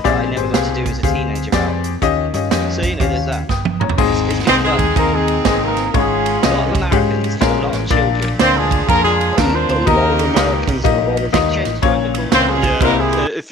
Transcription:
Already playing: D#5 B5
0.04 A#1 A#2 C4 G4 G#4 D5, kick, closed hi-hat
0.36 G#1 C4 G4 G#4 C5, closed hi-hat
0.53 C2 C4 G4 G#4 F5, snare, closed hi-hat
0.86 kick, closed hi-hat
1.03 D2 C4 G4 G#4 F5, kick, closed hi-hat
1.35 closed hi-hat
1.52 F2 C4 G4 G#4 D5, kick, snare, closed hi-hat
1.84 closed hi-hat
2.02 D#2 D#3 C#4 F4 G4 D#5, kick, closed hi-hat
2.33 G2 C#4 F4 G4 D#5, closed hi-hat
2.50 F2 C#4 F4 G4 D#5, snare, closed hi-hat
2.83 kick, closed hi-hat
3.00 D#2 C#4 F4 G4 F5, kick, closed hi-hat
3.32 closed hi-hat
3.49 G1 G5 D#6, kick, snare
3.65 high tom
3.80 C#5 A#5, mid tom
3.89 floor tom
3.98 G#1 G#2 C4 D#4 G#4 D#5, kick, crash
4.30 ride
4.39 snare
4.47 C2 C4 D#4 G#4 C5 D#5, snare, ride
4.64 G#3 C4 D#4 G#4
4.79 D#2, kick, ride
4.95 D#2 A#3 C4 D#4 G#4 A#4 D#5, kick, ride
5.13 G#3 C4 D#4 G#4
5.28 ride
5.45 G#1 G#3 C4 D#4 G#4 D#5, kick, snare, ride
5.62 A#3 D#4 A#4
5.76 snare, ride
5.94 G#1 G#2 G#3 C#4 F4 G#4 C#5, kick, ride
6.26 ride
6.43 C2 G#3 C#4 F4 D#5, snare, ride
6.75 C#2, kick, ride
6.91 G#2 G#3 C#4 F4 G4, kick, ride
7.24 ride
7.41 A#1 G#3 C#4 F4 A#4, kick, snare, ride
7.73 A1, snare, ride
7.90 A#1 A#2 A#3 D4 F4 D5, kick, ride
8.22 ride
8.39 D2 A#3 C4 D4 F4 C5 D5, snare, ride
8.56 G#3 D4 F4 G#4
8.71 kick, ride
8.88 F2 A#3 D4 F4 G#4 A#4, kick, ride
9.04 G#3 D4 F4 G#4
9.21 ride
9.37 D#2 A#3 D4 F4 A#4, kick, snare, ride
9.53 C4 F4 C5
9.69 D2, ride
9.86 D#2 D#3 A#3 D#4 G4 A#4 D#5, kick, ride
10.19 ride
10.35 C#2 A#3 D#4 G4 D#5, snare, ride
10.67 C2, kick, ride
10.84 A#1 A#3 D#4 G4 D#5, kick, ride
11.17 ride
11.33 D#2 A#3 D#4 G4 D#5, kick, snare, ride
11.65 A1, snare, ride
11.82 A#1 A#2 A#3 C#4 F4 C#5, kick, ride
12.15 ride
12.31 C#2 A#3 C4 C#4 F4 C5 C#5, snare, ride
12.49 G#3 C#4 F4 G#4
12.63 kick, ride
12.81 C2 C3 A#3 E4 G4 A#4 C5, kick, ride
12.98 G#3 E4 G#4
13.13 ride

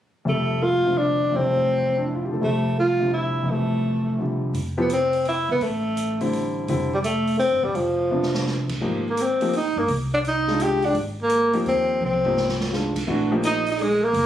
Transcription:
0.25 F2 C3 G3 A3
0.30 A3
0.63 F4
0.85 C3 D3 F3 G3
0.98 D4
1.32 F2 C3 E3 G3
1.36 A3 C4
1.87 C4
1.97 D4
2.05 E4
2.15 F4
2.25 G4
2.29 D3 F3 A3
2.33 A4
2.41 F2 C3 G3 A3
2.80 F4
3.00 C3 D3 F3 G3
3.14 E4
3.43 F2 C3
3.48 E3 G3 A3
3.54 A3
4.18 C3 D3 F3 G3
4.54 F1, open hi-hat
4.77 F3 B3 E4 G4
4.90 C4, closed hi-hat
5.13 open hi-hat
5.25 E4, open hi-hat
5.49 C2 B3
5.61 A1 A3, open hi-hat
5.97 closed hi-hat
6.21 D3 G3 C4 E4, open hi-hat
6.33 open hi-hat
6.68 F1 D3 G3 C4 E4, open hi-hat
6.94 G3
7.04 A3, closed hi-hat
7.27 open hi-hat
7.39 C4, open hi-hat
7.51 G1
7.63 E1 G3
7.74 F1 F3, open hi-hat
8.11 C3 F3 B3 D4
8.23 snare
8.34 snare
8.47 snare
8.69 kick, crash
8.81 G#1 F3 A#3 D#4 G4
9.10 A#3
9.17 closed hi-hat
9.21 C4
9.41 F3 A#3 D#4 G4, open hi-hat
9.53 D#4, open hi-hat
9.76 G1 A#3
9.88 C2, open hi-hat
10.14 D4
10.24 D#4, closed hi-hat
10.48 D#3 G#3 D4 F4, snare
10.60 G4, closed hi-hat
10.82 D4, open hi-hat
10.95 G#1, open hi-hat
11.23 A#3
11.30 closed hi-hat
11.53 F3 A#3 D#4 G4, open hi-hat
11.65 D#2 C4, open hi-hat
12.01 C2, high tom
12.05 C4
12.13 high tom
12.25 F3 A#3 D#4 G4, floor tom
12.37 snare
12.49 snare
12.60 snare
12.73 D#3 G#3 D4 F4, snare
12.96 kick, crash
13.07 A#1 E3 A3 D4 F#4
13.32 F3 A#3 D#4 G4
13.43 D#4 D#5, closed hi-hat
13.66 D#5, open hi-hat
13.71 D#4
13.78 G#4, open hi-hat
13.83 G#3
14.02 A#3 A#4
14.13 F1, open hi-hat

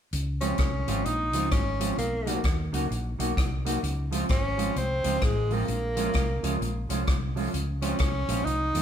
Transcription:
0.13 C#2, closed hi-hat
0.41 F3 G#3 C4 C#4 F4, closed hi-hat
0.58 C2, kick, cross-stick, closed hi-hat
0.87 G#1 F3 G#3 C4 F4, closed hi-hat
1.05 A#1 D#4, closed hi-hat
1.33 C#2 F3 G#3 C4 F4, closed hi-hat
1.51 G#1 C#4, kick, cross-stick, closed hi-hat
1.80 F3 G#3 C4 F4, closed hi-hat
1.97 B1 A#3, closed hi-hat
2.26 F#3 A#3 D#4 F#4, closed hi-hat
2.44 D#2, kick, cross-stick, closed hi-hat
2.72 C#2 F#3 A#3 D#4 F#4, closed hi-hat
2.91 A#1, closed hi-hat
3.19 B1 F#3 A#3 D#4 F#4, closed hi-hat
3.37 C2, kick, cross-stick, closed hi-hat
3.65 F#3 A#3 D#4 F#4, closed hi-hat
3.83 C#2, closed hi-hat
4.11 F3 G#3 C4 F4, closed hi-hat
4.29 G#1 C#4, kick, cross-stick, closed hi-hat
4.57 F3 G#3 C4 F4, closed hi-hat
4.76 C2 C4, closed hi-hat
5.04 C#2 F3 G#3 C4 F4, closed hi-hat
5.22 A1 G#3, kick, cross-stick, closed hi-hat
5.50 F3 G#3 A#3 C4 F4, open hi-hat
5.68 A#1, closed hi-hat
5.96 F3 G#3 C#4 F4, closed hi-hat
6.13 C2, kick, cross-stick, closed hi-hat
6.43 C#2 F3 G#3 C#4 F4, closed hi-hat
6.61 A#1, closed hi-hat
6.89 C2 F3 G#3 C#4 F4, closed hi-hat
7.07 C2, kick, cross-stick, closed hi-hat
7.36 F3 G#3 C#4 F4, open hi-hat
7.54 C#2, closed hi-hat
7.81 F3 G#3 C4 C#4 F4, closed hi-hat
7.99 C2, kick, cross-stick, closed hi-hat
8.28 A#1 F3 G#3 C4 F4, closed hi-hat
8.45 C2 D#4, closed hi-hat
8.74 D#2 F3 G#3 C4 F4, closed hi-hat

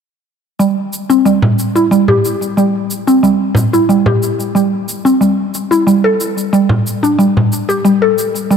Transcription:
0.59 G3, shaker
0.93 shaker
1.10 C4, shaker
1.25 G3, shaker
1.42 frame drum
1.59 shaker
1.76 E4, shaker
1.91 G3, shaker
2.08 G4, frame drum
2.25 shaker
2.42 shaker
2.57 G3, shaker
2.91 shaker
3.07 C4, shaker
3.23 G3, shaker
3.55 frame drum, shaker
3.73 E4, shaker
3.89 G3, shaker
4.06 G4, frame drum
4.23 shaker
4.40 shaker
4.55 G3, shaker
4.89 shaker
5.05 C4, shaker
5.21 G3, shaker
5.55 shaker
5.71 E4, shaker
5.87 G3, shaker
6.04 A4
6.21 shaker
6.38 shaker
6.53 G3, shaker
6.69 frame drum
6.87 shaker
7.03 D4, shaker
7.19 G3, shaker
7.37 frame drum
7.53 shaker
7.69 G4, shaker
7.85 G3, shaker
8.02 A4
8.18 shaker
8.36 shaker
8.51 G3, shaker

